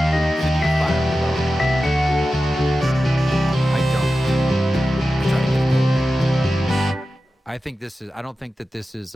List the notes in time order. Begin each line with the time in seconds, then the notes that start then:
Already playing: D#2 D#3 G3 A#3 D#4 G4 F5
0.13 D#4 G4 D#5
0.17 A#3
0.38 D#3 A#3 D#4 G4
0.43 D#2
0.62 D#2 A#3 D#4 G4 E5
0.86 E1 E2 B2 E3 G3 B3 E4 G4
1.11 E3 G3 B3 G4
1.15 E1
1.35 E1 E2 B2 E3 G3 B3 G4
1.60 C2 E3 G3 B3 G4 E5
1.83 D2 D3 F#3 A3 D4 F#4 F#5
2.08 A3 D4 F#4
2.33 D2 D3 A3 D4 F#4
2.57 D2 A3 D4 F#4
2.81 C2 C3 E3 G3 C4 E4 G4 D5
2.93 D5
3.04 C2 E3 G3 C4 G4
3.16 D5
3.27 C2 C3 E3 G3
3.32 G3 C4 G4
3.53 C2 G3 C4 G4 C5
3.78 C2 E3 G3 C4 G4 C5
4.02 C2 G3 C4 E4 G4
4.26 C2 C3 E3 G3 C4 G4
4.50 G2 G3 C4 G4
4.74 C2 C3 E3 G3 C4 G4
4.98 C2 E3 G3 C4 G4
5.23 C2 C3 E3 G3 C4 G4
5.47 C2 G3 C4 G4
5.70 C3 E3 G3 C4 G4 C5
5.96 C2 G3 C4 E4 G4
6.20 C2 C3 E3 G3 C4 G4
6.43 F#1 G3 C4 G4
6.68 G1 G2 D3 G3 B3 D4 G4 B4